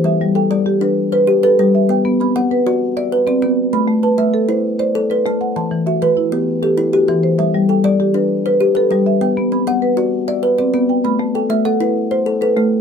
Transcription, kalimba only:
<<
  \new Staff \with { instrumentName = "Kalimba" } { \time 12/8 \key a \dorian \tempo 4. = 131 r4 a'4. r4 c''4 b'4. | r4 c'8 fis''4. r8 e''4 d''4. | r4 b'8 e''4. r8 d''4 c''4. | r4 fis'8 b'4. r8 a'4 g'4. |
r4 a'8 d''4. r8 c''4 b'4. | r4 c'8 fis''4. r8 e''4 d''4. | r4 a'8 e''8 fis''4. c''4 a'4. | }
  \new Staff \with { instrumentName = "Kalimba" } { \time 12/8 \key a \dorian g4 r8 g4 d'4 r8 g'4 g4 | b4 r8 b4 fis'4 r8 b'4 b4 | a4 r8 a4 e'4 r8 a'4 a4 | e4 r8 e4 b4 r8 e'4 e4 |
g4 r8 g4 d'4 r8 g'4 g4 | b4 r8 b4 fis'4 r8 b'4 b4 | a4 r8 a4 e'4 r8 a'4 a4 | }
>>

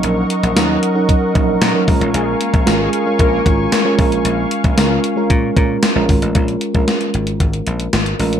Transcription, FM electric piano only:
\new Staff \with { instrumentName = "FM electric piano" } { \time 4/4 \key bes \minor \tempo 4 = 114 << { r2 r8 ees''8 bes''4 | r1 | r1 | r1 | } \\ { <ges des' ees' bes'>8. r16 <ges des' ees' bes'>8 r16 <ges des' ees' bes'>8 r16 <ges des' ees' bes'>8 r16 <ges des' ees' bes'>16 <aes des' f' bes'>8~ | <aes des' f' bes'>8. r16 <aes des' f' bes'>8 r16 <aes des' f' bes'>8 r16 <aes des' f' bes'>8 r16 <aes des' f' bes'>16 <aes des' f' bes'>8~ | <aes des' f' bes'>8. r16 <aes des' f' bes'>8 r16 <aes des' f' bes'>8 r16 <aes des' f' bes'>8 r16 <aes des' f' bes'>8 r16 | <aes des' f' bes'>8 r16 <aes des' f' bes'>4. r4 r16 <aes des' f' bes'>8 | } >> }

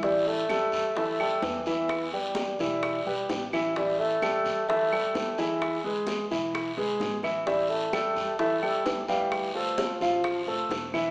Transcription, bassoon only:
\new Staff \with { instrumentName = "Bassoon" } { \clef bass \time 4/4 \key e \phrygian \tempo 4 = 130 g8 a4. a4 e8 e8~ | e8 g2. r8 | g8 a4. a4. gis8~ | gis8 r2. r8 |
g8 a4. a4 e8 e8~ | e8 f2. r8 | }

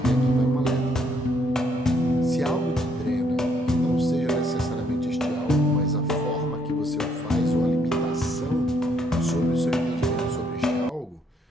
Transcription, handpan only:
\new Staff \with { instrumentName = "Handpan" } { \time 3/4 \key e \minor \tempo 4 = 99 << { b4 g'4 b4 | b4 g'4 b4 | b4 g'4 b4 | d'4 a'4 d'4 |
b4 g'4 b4 | r8 b4 g'4 b8 | } \\ { c2 r4 | e2 r4 | e2 r4 | d2 r4 |
e2 r4 | e2 r4 | } >> }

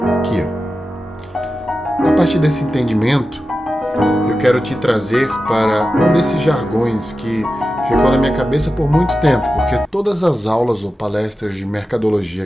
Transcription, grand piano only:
\new Staff \with { instrumentName = "Grand piano" } { \time 6/8 \key fis \major \tempo 4. = 61 << { r2 <dis'' fis''>8 <fis'' ais''>16 <eis'' gis''>16~ | <eis'' gis''>16 r2 <g'' b''>16 <dis'' g''>16 <b' dis''>16~ | <b' dis''>16 r4. <dis''' fis'''>16 <b'' dis'''>16 <ais'' cis'''>16 <gis'' b''>16 <fis'' ais''>16~ | <fis'' ais''>16 r2 <ais'' cis'''>16 <fis'' ais''>16 <eis'' gis''>16~ |
<eis'' gis''>16 r4 r16 <fis'' ais''>16 <dis'' fis''>16 <fis'' ais''>16 <eis'' gis''>16 <dis'' fis''>16 dis''16 | } \\ { <fis,, fis, ais fis' gis' dis''>2. | <dis, dis cis' g' b' dis''>2. | <gis,, gis, b gis' ais' fis''>2. | <cis, cis cis' eis' fis' b' dis''>2. |
<ais fis' gis' dis''>2. | } >> }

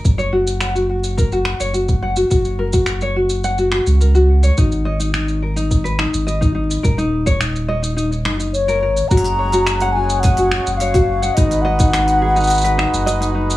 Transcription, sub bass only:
\new Staff \with { instrumentName = "Sub bass" } { \clef bass \time 4/4 \key fis \major \tempo 4 = 106 fis,,2~ fis,,8. fis,,4~ fis,,16 | fis,,2~ fis,,8. cis,4~ cis,16 | gis,,2~ gis,,8. gis,,4~ gis,,16 | dis,,2~ dis,,8 fis,,4 gis,,16 r16 |
fis,,2~ fis,,8. fis,,4~ fis,,16 | gis,,2~ gis,,8. fis,,4~ fis,,16 | }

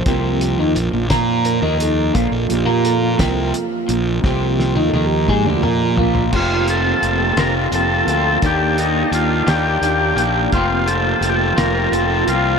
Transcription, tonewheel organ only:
<<
  \new Staff \with { instrumentName = "Tonewheel organ" } { \time 6/8 \key f \mixolydian \tempo 4. = 57 bes'8 r4. bes'8 a'8~ | a'8 g'8 a'8 bes'8 r4 | r8 f'8 a'16 g'8. f'4 | r2. |
r2. | r2. | }
  \new Staff \with { instrumentName = "Tonewheel organ" } { \time 6/8 \key f \mixolydian <f bes f'>4. r4. | <f bes f'>2. | <f bes f'>2. | r2. |
r2. | r2. | }
>>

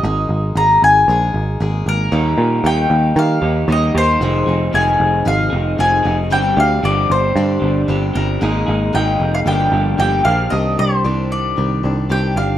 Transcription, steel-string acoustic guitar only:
\new Staff \with { instrumentName = "Steel-string acoustic guitar" } { \time 4/4 \key c \minor \tempo 4 = 114 <aes bes ees' aes'>4 <aes bes ees' aes'>4 <aes bes ees' aes'>4 <aes bes ees' aes'>8 <bes ees' aes'>8 | <ees bes ees' g'>4 <ees bes ees' g'>4 <ees bes ees' g'>4 <ees bes ees' g'>4 | <f, c ees aes c' aes'>8 <ees aes c' aes'>8 <ees aes c' aes'>4 <f, c ees aes c' aes'>4 <ees aes c' aes'>8 <ees aes c' aes'>8 | <g, d g c' d' g'>8 <g c' d' g'>8 <g c' d' g'>4 <g, d g c' d' g'>4 <g c' d' g'>4 |
<aes bes ees' aes'>4 <aes bes ees' aes'>4 <g, d f bes d' g'>4 <f bes d' g'>8 <f bes d' g'>8 | <c ees c' d' g'>8 <c' d' g'>8 <c ees c' d' g'>4 <ees c' d' g'>8 <c' d' g'>8 <c ees c' d' g'>8 <c' d' g'>8 | }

